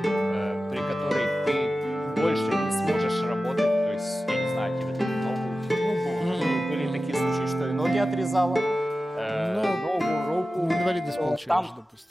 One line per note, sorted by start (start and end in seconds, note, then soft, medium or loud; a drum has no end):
0.00 0.79 C4 soft
0.00 1.10 A4 medium
0.05 2.51 G2 medium
0.76 1.45 D3 medium
1.11 1.46 B4 loud
1.46 2.16 D3 medium
1.46 2.15 A4 medium
1.83 3.61 C4 soft
2.16 2.51 A2 medium
2.16 2.51 A4 medium
2.51 2.86 G2 medium
2.51 2.86 G4 medium
2.87 5.71 F3 medium
2.87 3.57 A3 medium
2.87 3.93 A4 loud
3.57 4.99 A3 medium
3.57 4.28 D5 loud
3.94 5.00 F4 medium
4.28 5.65 C3 medium
4.28 5.70 C5 loud
4.99 5.70 A3 medium
4.99 6.06 G4 medium
5.70 8.53 F3 medium
5.70 6.41 A4 loud
6.08 7.84 F4 soft
6.41 7.85 C4 medium
6.41 7.12 B4 medium
7.13 8.53 C3 medium
7.13 7.85 A4 medium
7.85 8.53 C4 medium
7.85 8.55 F4 medium
8.55 9.28 D3 medium
8.55 9.63 A4 medium
9.29 muted nylon-string guitar stroke medium
9.63 9.99 G4 medium
10.00 11.36 A3 medium
10.00 10.69 F4 medium
10.70 11.36 F4 medium
10.70 muted nylon-string guitar stroke medium
11.07 11.36 D4 soft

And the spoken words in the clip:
э, при которой ты больше не сможешь работать, то есть, я не знаю, тебе там ногу, ну, было, mm-hmm. были mm-hmm. такие случаи, что и ноги отрезала, э, ну, ногу, руку. Инвалидность получаешь, там, допустим.